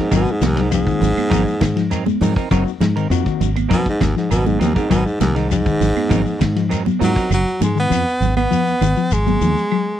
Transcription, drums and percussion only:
0.11 kick, ride bell, claves, shekere
0.27 shekere
0.42 snare, ride bell, high conga, shekere
0.57 snare, ride bell, shekere
0.72 ride bell, claves, shekere
0.87 kick, shekere
1.01 open hi-hat, low conga, shekere
1.18 high conga, claves, shekere
1.31 kick, ride bell, high conga, shekere
1.48 shekere
1.61 kick, snare, ride bell, high conga, claves, shekere
1.77 snare, ride bell, shekere
1.91 snare, ride bell, claves, shekere
2.06 high conga, shekere
2.21 open hi-hat, high conga, low conga, shekere
2.36 kick, shekere
2.51 kick, ride bell, claves, shekere
2.68 shekere
2.81 snare, ride bell, high conga, shekere
2.97 ride bell, shekere
3.11 ride bell, claves, shekere
3.26 kick, shekere
3.41 ride bell, low conga, shekere
3.56 ride bell, high conga, claves, shekere
3.71 kick, ride bell, shekere
3.86 kick, shekere
4.01 kick, snare, ride bell, high conga, low conga, claves, shekere
4.17 snare, shekere
4.31 ride bell, claves, shekere
4.46 high conga, shekere
4.61 snare, ride bell, low conga, shekere
4.76 kick, shekere
4.91 kick, ride bell, claves, shekere
5.07 shekere
5.21 snare, ride bell, high conga, shekere
5.36 snare, ride bell, shekere
5.51 ride bell, claves, shekere
5.66 kick, shekere
5.81 snare, open hi-hat, low conga, shekere
5.97 high conga, claves, shekere
6.11 kick, ride bell, high conga, shekere
6.26 shekere
6.41 kick, snare, ride bell, high conga, claves, shekere
6.56 snare, ride bell, shekere
6.71 snare, ride bell, claves, shekere
6.86 high conga, shekere
7.01 open hi-hat, low conga, shekere
7.16 kick, shekere
7.31 low conga, claves, shekere
7.48 shekere
7.62 high conga, shekere
7.78 shekere
7.92 claves, shekere
8.08 shekere
8.22 low conga, shekere
8.37 high conga, claves, shekere
8.52 shekere
8.67 shekere
8.81 high conga, claves, shekere
8.96 shekere
9.11 claves, shekere
9.27 high conga, shekere
9.41 low conga, shekere
9.57 shekere
9.72 claves

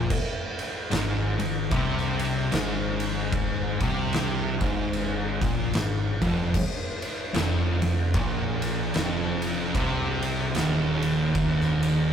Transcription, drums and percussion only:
0.10 kick, crash
0.59 ride
0.91 snare, ride
1.40 ride
1.71 kick, ride
1.98 snare
2.19 ride
2.52 snare, ride
3.00 ride
3.32 kick, ride
3.81 kick, ride
4.13 snare, ride
4.61 kick, ride
4.93 ride
5.42 kick, ride
5.73 snare, ride
6.22 kick, ride
6.54 kick, crash
7.02 ride
7.34 snare, ride
7.82 ride
8.14 kick, ride
8.62 ride
8.94 snare, ride
9.42 ride
9.75 kick, ride
10.22 ride
10.55 snare, ride
11.02 ride
11.35 kick, ride
11.61 snare
11.83 ride

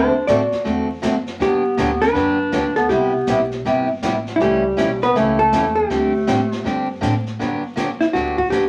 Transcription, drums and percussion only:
0.28 kick, snare, hi-hat pedal
0.52 snare
0.65 brush sweep, kick, snare
1.03 kick, snare, hi-hat pedal
1.26 snare
1.40 brush sweep, kick, snare
1.77 kick, snare, hi-hat pedal
2.02 snare
2.15 brush sweep, kick, snare
2.52 kick, snare, hi-hat pedal
2.76 snare
2.89 brush sweep, kick, snare
3.27 kick, snare, hi-hat pedal
3.51 snare
3.65 brush sweep, kick, snare
4.02 kick, snare, hi-hat pedal
4.27 snare
4.40 brush sweep, kick, snare
4.78 kick, snare, hi-hat pedal
5.02 snare
5.15 brush sweep, kick, snare
5.53 kick, snare, hi-hat pedal
5.90 brush sweep, kick, snare
6.27 kick, snare, hi-hat pedal
6.52 snare
6.65 brush sweep, kick, snare
7.02 kick, snare, hi-hat pedal
7.26 snare
7.40 brush sweep, kick, snare
7.77 kick, snare, hi-hat pedal
8.01 snare
8.14 brush sweep, kick, snare
8.38 kick
8.52 kick, snare, hi-hat pedal

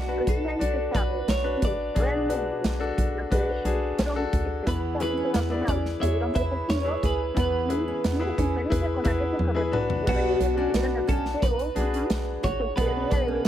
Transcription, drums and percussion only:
0.27 kick, closed hi-hat
0.61 closed hi-hat
0.95 kick, closed hi-hat
1.28 snare, closed hi-hat
1.62 kick, closed hi-hat
1.96 kick, closed hi-hat
2.30 closed hi-hat
2.64 snare, closed hi-hat
2.98 kick, closed hi-hat
3.32 kick, closed hi-hat
3.65 closed hi-hat
3.99 snare, closed hi-hat
4.33 kick, closed hi-hat
4.67 kick, closed hi-hat
5.00 closed hi-hat
5.34 snare, closed hi-hat
5.68 kick, closed hi-hat
5.85 snare
6.03 closed hi-hat
6.36 kick, closed hi-hat
6.70 snare, closed hi-hat
7.03 kick, closed hi-hat
7.37 kick, closed hi-hat
7.70 closed hi-hat
8.04 snare, closed hi-hat
8.38 kick, closed hi-hat
8.72 kick, closed hi-hat
9.05 kick, closed hi-hat
9.39 high tom
9.73 mid tom
9.90 floor tom
10.07 kick, crash
10.41 closed hi-hat
10.74 snare, closed hi-hat
11.09 kick, closed hi-hat
11.25 snare
11.42 kick, closed hi-hat
11.59 closed hi-hat
11.76 closed hi-hat
11.94 closed hi-hat
12.10 snare, closed hi-hat
12.44 kick, closed hi-hat
12.78 kick, closed hi-hat
13.11 kick, closed hi-hat

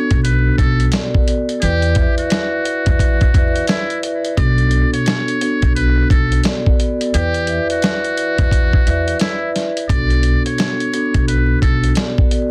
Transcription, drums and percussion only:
0.11 kick, closed hi-hat
0.25 closed hi-hat
0.58 kick, closed hi-hat
0.80 closed hi-hat
0.92 snare, closed hi-hat
1.15 kick
1.28 closed hi-hat
1.49 closed hi-hat
1.62 closed hi-hat
1.82 closed hi-hat
1.95 kick, closed hi-hat
2.18 closed hi-hat
2.30 snare, closed hi-hat
2.65 closed hi-hat
2.86 kick, closed hi-hat
2.99 kick, closed hi-hat
3.21 kick, closed hi-hat
3.34 kick, closed hi-hat
3.56 closed hi-hat
3.67 snare, closed hi-hat
3.90 closed hi-hat
4.03 closed hi-hat
4.25 closed hi-hat
4.37 kick, closed hi-hat
4.58 closed hi-hat
4.71 closed hi-hat
4.94 closed hi-hat
5.06 snare, closed hi-hat
5.28 closed hi-hat
5.41 closed hi-hat
5.62 kick, closed hi-hat
5.76 closed hi-hat
6.10 kick, closed hi-hat
6.32 closed hi-hat
6.44 snare, closed hi-hat
6.66 kick
6.80 closed hi-hat
7.01 closed hi-hat
7.14 closed hi-hat
7.34 closed hi-hat
7.47 closed hi-hat
7.70 closed hi-hat
7.82 snare, closed hi-hat
8.04 closed hi-hat
8.18 closed hi-hat
8.38 kick, closed hi-hat
8.51 kick, closed hi-hat
8.73 kick
8.87 closed hi-hat
9.08 closed hi-hat
9.20 snare, closed hi-hat
9.56 snare, closed hi-hat
9.77 closed hi-hat
9.89 kick, closed hi-hat
10.10 closed hi-hat
10.23 closed hi-hat
10.46 closed hi-hat
10.58 snare, closed hi-hat
10.80 closed hi-hat
10.94 closed hi-hat
11.14 kick, closed hi-hat
11.28 closed hi-hat
11.62 kick, closed hi-hat
11.84 closed hi-hat
11.95 snare, closed hi-hat
12.18 kick
12.31 closed hi-hat

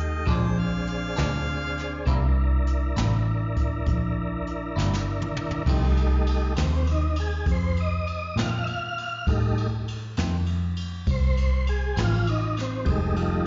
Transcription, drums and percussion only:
0.27 kick, closed hi-hat
0.87 closed hi-hat
1.17 snare, closed hi-hat
1.78 snare, closed hi-hat
2.07 kick, closed hi-hat
2.67 closed hi-hat
2.96 snare, closed hi-hat
3.57 kick, closed hi-hat
3.86 kick, closed hi-hat
4.47 closed hi-hat
4.79 snare
4.94 snare
5.22 mid tom
5.37 mid tom
5.51 floor tom
5.66 kick, crash
5.97 ride
6.27 ride
6.56 snare, ride
6.87 ride
7.16 ride
7.46 kick, ride
7.76 ride
8.07 ride
8.37 snare, ride
8.66 ride
8.98 ride
9.27 kick, ride
9.57 ride
9.88 ride
10.17 snare, ride
10.46 ride
10.77 ride
11.07 kick, ride
11.37 ride
11.67 ride
11.97 snare, ride
12.27 ride
12.57 snare, ride
12.85 kick, ride
13.16 ride

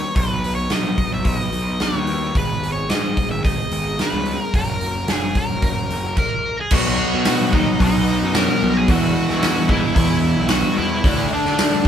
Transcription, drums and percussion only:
0.15 kick, open hi-hat
0.44 open hi-hat
0.70 snare, open hi-hat
0.98 kick, open hi-hat
1.25 kick, open hi-hat
1.52 open hi-hat
1.80 snare, open hi-hat
2.07 open hi-hat
2.35 kick, open hi-hat
2.63 open hi-hat
2.89 snare, open hi-hat
3.17 kick, open hi-hat
3.45 kick, open hi-hat
3.71 open hi-hat
3.99 snare, open hi-hat
4.25 open hi-hat
4.54 kick, open hi-hat
4.81 open hi-hat
5.08 snare, open hi-hat
5.35 kick, open hi-hat
5.62 kick, open hi-hat
5.90 open hi-hat
6.17 kick, crash
6.71 kick, crash
7.25 snare, open hi-hat
7.53 kick
7.80 kick, open hi-hat
8.34 snare, open hi-hat
8.88 kick, open hi-hat
9.30 snare
9.42 snare, open hi-hat
9.69 kick
9.96 kick, open hi-hat
10.48 snare, open hi-hat
11.04 kick, open hi-hat
11.46 snare
11.58 snare, open hi-hat

